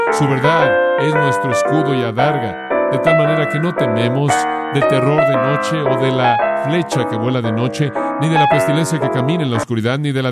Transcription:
grand piano
0.07 D2 A4
0.44 B4
0.59 C4 D4 F4 C5
0.98 A#4
1.12 G2 B4
1.51 D5
1.65 G3 B3 F4
2.18 C2 F#5
2.70 F#3 B3 C4 D4 E4 D5
3.07 E5
3.25 G1
3.76 F#3 B3 C4 D4 E4
4.28 D#2 D#3 F#5
4.81 F#3 C#4 D#4 D#5
5.18 E5
5.34 G#2 C4
5.85 F#3 G#3 C4 E4
6.24 G#5
6.39 C#2 E5
6.91 E3 B3 C#4 D#4
7.44 G#1
7.95 E3 B3 C#4 D#4
8.36 G#5
8.51 F#2 E5
9.01 F#3 G#3 A#3 E4
9.54 A#1 D3

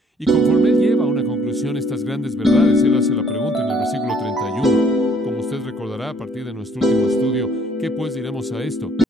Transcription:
fm electric piano
0.27 A3 B3 D4 F#4 B4
2.45 A3 B3 D4 F#4 D5
3.28 D5
3.55 E5
3.70 F#5
3.82 F#5
4.09 A5
4.37 B5
4.63 A3 C4 E4 G4 B4
6.81 A3 C4 E4 G4 B4
8.99 A3 B3 D4

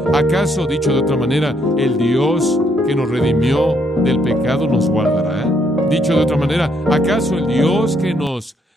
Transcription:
felt piano
Already playing: F3 A#3 F4 A#4 C5 C#5 D#5
0.06 D#2 A#4
0.84 G#3 C4 D#4 G#4
1.63 G#3 C4 D#4 F4
1.82 F#4
2.01 F4
2.22 D#4
2.40 G#3 C4 D#4 F4
2.60 F#4
2.78 G#4
3.19 D#2 A#4
3.55 C5
3.96 F#3 A#3 D#4
4.31 C#5
4.70 F#3 A#3 D#4
5.05 D#5
5.44 F#3 A#3 D#4
5.78 C#5
6.13 D#2 C5
6.86 F#3 A#3 C#4 A#4
7.58 F#3 A#3 C#4

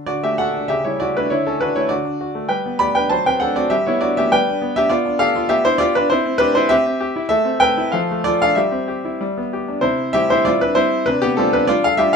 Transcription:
grand piano
0.06 D3 F#4 D5
0.23 A3 G4 E5
0.38 F#4 A4 F#5
0.54 D4
0.68 C#3 G4 E5
0.85 G3 E4 C#5
1.00 E4 F#4 D5
1.17 A3 D4 B4
1.30 D3 E4 C#5
1.46 C#4 D4 A4
1.60 D4 F#4 B4
1.76 A3 E4 C#5
1.89 D3 F#4 D5
2.05 D4
2.21 F#4
2.35 A3
2.49 G3 B4 G5
2.66 B3
2.79 G4 D5 B5
2.95 D4 B4 G5
3.10 F#3 C5 A5
3.26 C4 B4 G5
3.40 D4 A4 F#5
3.56 C4 F#4 D5
3.70 G3 G4 E5
3.87 B3 E4 C#5
4.01 D4 F#4 D5
4.17 B3 G4 E5
4.32 G3 B4 G5
4.48 D4
4.62 B3
4.76 D4 G4 E5
4.89 B3 F4 D5
5.05 D4
5.19 G4 A4 F5
5.36 F4
5.49 B3 G4 E5
5.65 D4 E4 C5
5.78 F4 G4 D5
5.95 D4 F4 B4
6.10 C4 E4 C5
6.26 C4
6.38 D4 G4 B4
6.55 E4 C5
6.69 C4 G4 E5
6.86 C4
7.01 G4
7.16 E4
7.29 A3 A4 E5
7.45 C4
7.60 A4 B4 G5
7.78 E4
7.92 F3 A4 F5
8.11 A3
8.24 F4 A4 D5
8.41 D4 A4 F5
8.55 G3 G4 E5
8.72 C4
8.88 G4
9.05 E4
9.21 G3
9.37 B3
9.53 G4
9.68 D4
9.81 C3 E4 C5
10.13 G3 C4 E4 G4 E5
10.30 E4 C5
10.45 G3 C4 E4 F4 D5
10.61 D4 B4
10.75 G3 C4 E4 C5
11.06 C3 D4 B4
11.22 B3 G4
11.37 G3 C4 D4 F4 A4
11.53 D4 B4
11.67 G3 D4 F4 D5
11.84 A4 F5
11.97 G3 D4 F4 G4 E5

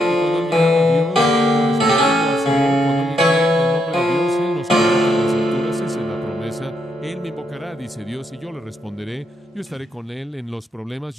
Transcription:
harpsichord
Already playing: F3 D4 A4
0.52 E3
1.16 D3 A#3 G4
1.80 A2 A4
1.90 G4
1.98 C#4 A4
2.46 C#3
3.18 E3 E4 C#5
3.94 F3
4.70 D2 A2 F3 A3 D4 F4 D5

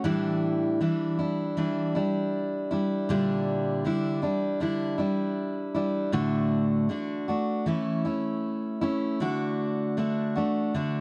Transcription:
steel-string acoustic guitar
0.04 A2 E3 G3 D4 E4
0.81 E3 G3 D4 E4
1.19 G3 D4 E4
1.57 E3 G3 D4 E4
1.95 G3 D4 E4
2.71 G3 D4 E4
3.09 A#2 D3 G3 D4 E4
3.84 D3 G3 D4 E4
4.22 G3 D4 E4
4.60 D3 G3 D4 E4
4.98 G3 D4 E4
5.74 G3 D4 E4
6.12 A2 D3 A3 D4 F#4
6.89 D3 A3 D4 F#4
7.28 A3 D4 F#4
7.66 E3 A3 C#4 E4
8.05 A3 C#4 E4
8.81 A3 C#4 E4
9.20 D3 A3 D4 F#4
9.97 D3 A3 D4 F#4
10.36 A3 D4 F#4
10.74 D3 A3 D4 F#4

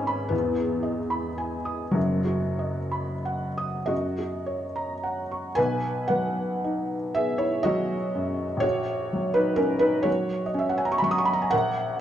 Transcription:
felt piano
Already playing: G#1 G#2 C#4 D#4 G#4 B4 G#5 B5
0.07 B5
0.29 E2 B3
0.56 G#4
0.83 D#5
1.10 B5
1.38 G#5
1.65 D#6
1.91 F#1 F#2 F#3
2.25 F#4
2.59 D#5
2.92 B5
3.25 F#5
3.58 D#6
3.86 F#2 F#4 D#5
4.19 F#4
4.46 C#5
4.76 A#5
5.04 F#5
5.31 C#6
5.55 B1 B4 G#5
6.08 F#3 B4 F#5
6.64 D#4
7.15 B3 G#4 E5
7.38 E4 C#5
7.63 F#3 F#4 D#5
8.15 F#2
8.57 A#1 C#5
8.62 F#4
9.13 F#3
9.34 D#4 B4
9.56 C#4 A#4
9.79 D#4 B4
10.03 F#3 F#4 C#5
10.46 D#5
10.54 C#4
10.59 E5
10.69 F#5
10.78 G#5
10.85 A#5
10.92 C#6
10.98 F#3 B5
11.04 C#6
11.11 D#6
11.18 C#6
11.25 B5
11.33 A#5
11.42 G#5
11.51 A#1 A#4 F#5

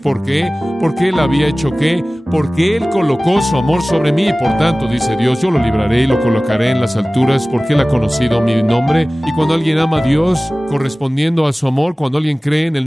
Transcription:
grand piano
0.06 G2
0.42 G5
0.61 G3 A#3 F4
0.97 G5
1.13 C2 E3 A#5
1.71 A#3 C4 E4
2.26 F2
2.80 A3 E4 F4 G4 F5
3.19 G5
3.36 C2 A5
3.73 A#5
3.89 A3 E4 F4 G4 D5
4.27 F5
4.44 A1 A2 G5
5.01 A3 C4 G4 G5
5.55 D2 F5
6.10 A#3 C4 D4 F#4 C5
6.50 D#5
6.65 G2 E5
7.05 F5
7.21 G3 A#3 F4 G5
7.58 E5
7.74 D2 D3 D5
8.12 E5
8.30 G3 A#3 F4 D5
8.69 F5
8.86 E2 G5
9.23 A5
9.40 G3 D4 E4 A#5
9.80 G5
9.95 A1 E5
10.35 G5
10.50 A3 C#4 G4

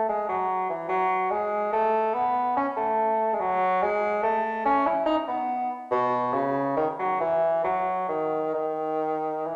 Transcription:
bassoon
0.09 G#3
0.29 F#3
0.69 E3
0.89 F#3
1.31 G#3
1.73 A3
2.14 B3
2.57 C#4
2.77 A3
3.34 G#3
3.40 F#3
3.82 G#3
4.23 A3
4.65 C#4
4.86 E4
5.06 D#4
5.28 B3
5.91 B2
6.33 C#3
6.77 D#3
6.99 F#3
7.20 E3
7.64 F#3
8.09 D#3
8.54 D#3
9.46 E3

